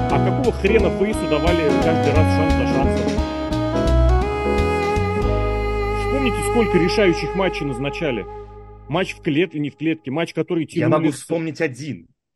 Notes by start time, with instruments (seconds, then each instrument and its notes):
Already playing: tenor saxophone B3
0.10 upright bass B1, grand piano F#3 B3 E4 G#4, ride
0.44 upright bass C#2, hi-hat pedal, ride
0.66 grand piano F#3 B3 E4 A#4, ride
0.78 upright bass D#2, tenor saxophone G#3, ride
1.01 muted upright bass stroke
1.09 upright bass C#2, tenor saxophone D4 D#4
1.13 ride
1.46 upright bass E2, tenor saxophone D#4, hi-hat pedal, ride
1.68 grand piano F#3 B3 E4 G#4, tenor saxophone C#4, snare, ride
1.81 upright bass G#2, tenor saxophone B3, hi-hat pedal, ride
2.03 snare, ride
2.15 upright bass F#2, tenor saxophone C#4, ride
2.49 upright bass D#2, hi-hat pedal, ride
2.70 grand piano F#3 B3 E4 G#4, snare
2.83 upright bass E2, tenor saxophone G#3
2.95 snare
3.07 snare
3.17 upright bass C#2, tenor saxophone D#4, kick, crash
3.51 upright bass A#1, tenor saxophone D#4, hi-hat pedal, ride
3.73 grand piano G#3 C#4 F#4 B4, tenor saxophone E4, snare
3.86 upright bass B1, hi-hat pedal, ride
4.09 tenor saxophone F#4, ride
4.21 upright bass C#2, tenor saxophone G#4, ride
4.44 grand piano G#3 C#4 F#4 B4
4.58 upright bass E2, hi-hat pedal, ride
4.82 snare, ride
4.96 upright bass F#2, ride
5.16 grand piano G#2 G#3
5.21 upright bass G#1, grand piano D#4 B4, tenor saxophone G#4, kick, crash
5.28 grand piano D#5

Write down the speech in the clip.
А какого хрена Фейсу давали каждый раз шанс за шансом? Вспомните, сколько решающих матчей назначали. Матч в клетке, не в клетке, матч, который тянули... Я могу вспомнить один